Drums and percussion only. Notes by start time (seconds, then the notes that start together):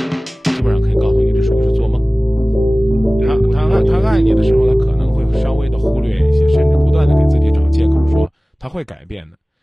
0.12 snare
0.26 closed hi-hat
0.45 snare, closed hi-hat
0.61 closed hi-hat
0.96 closed hi-hat
1.16 snare
1.30 closed hi-hat
1.66 closed hi-hat
2.01 closed hi-hat
2.36 snare, closed hi-hat
2.55 closed hi-hat
2.70 closed hi-hat
2.91 snare
3.05 closed hi-hat
3.25 snare
3.40 closed hi-hat
3.75 closed hi-hat
4.10 closed hi-hat
4.30 snare
4.45 closed hi-hat
4.80 closed hi-hat
5.00 snare
5.15 closed hi-hat
5.33 closed hi-hat
5.50 closed hi-hat
5.84 closed hi-hat
6.19 closed hi-hat
6.54 closed hi-hat
6.75 snare
6.89 closed hi-hat
7.24 closed hi-hat
7.59 closed hi-hat
7.94 snare, closed hi-hat
8.13 closed hi-hat